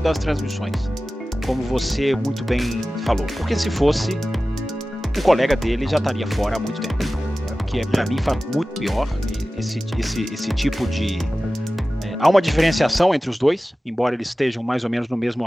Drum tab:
HH |------x-----------x-----x-----------------------x-----x-----------x-----x-----------------x-----|x-----------------x-----x-----------------x-----x-----------------x-----x-----------------x-----|x-----------------x-----x-----------------x-----x-----x-----------x-----x-----------------x-----|x-----------------x-----x-----------------x-----x-----x--------x--------x-----------------x-----|
SD |------------------------------------------------------------------------o-----------------------|------------------------------------o-----------------------------------o-----------------------|------------------------------------------------------------------------o-----------------------|------------------------------------o-----------------------------------o-----------------------|
BD |------o-----------------------------o-----------------------------------o-----------------------|------------------------------o-----------------------------o-----------------------------------|o-----------------------------o-----------------------------------o-----------------------------|o-----------------------------------o-----------------------------o-----------------------------|

HH |x-----------------x-----x-----x-----------x-----x-----x-----------x-----x-----------------x--x--|x--x--------------x-----x-----------------x-----x-----x-----------x-----x-----------------x-----|x-----------------x-----x-----------------x-----------x-----------x-----x-----------------x-----|
SD |------------------------------------------------------------------------o-----------------------|------------------------------------o-----------------------------------o-----------------------|------------------------------------------------------------------------o-----------------------|
BD |------o-----------------------------o---o---o---------------------------o-----------------------|------------------------------o-----------------------------o-----------------------------------|o-----------------------------o-----------------------------------o-----------------------------|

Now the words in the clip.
das transmissões, como você muito bem falou. Porque se fosse, o colega dele já estaria fora há muito tempo. Né? Que é, para é. mim faz muito pior esse, esse, esse tipo de é, há uma diferenciação entre os dois, embora eles estejam mais ou menos no mesmo